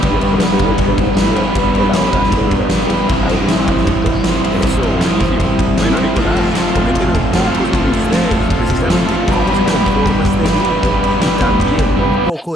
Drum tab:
CC |----------------|----------------|x---------------|----------------|
RD |x-x-x-x-x-x-x-x-|x-x-x-x-x-x-x-x-|--x-x-x-x-x-x-x-|x-x-x-x-x-x-x-x-|
SD |----o-------o---|----o--o----o---|--o-o--o----o---|----o-------o---|
BD |o-----o-o-o-----|o-----o-o-o-----|o-----o-o-o-----|o-----o-o-o-----|

CC |x---------------|----------------|x---------------|----------------|
RD |--x-x-x-x-x-x-x-|x-x-x-x-x-x-x-x-|--x-x-x-x-x-x-x-|x-x-x-x-x-x-----|
SD |----o-------o---|----o-------o---|----o-------o---|----o-----------|
BD |o-----o-o-o-----|o-----o-o-o-----|o-----o-o-o-----|o-----o-o-o-----|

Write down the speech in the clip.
y el proceso que hemos ido elaborando durante algunos añitos. Eso, buenísimo. Bueno, Nicolás, coménteme un poco sobre ustedes, precisamente cómo se conforma este grupo y también un poco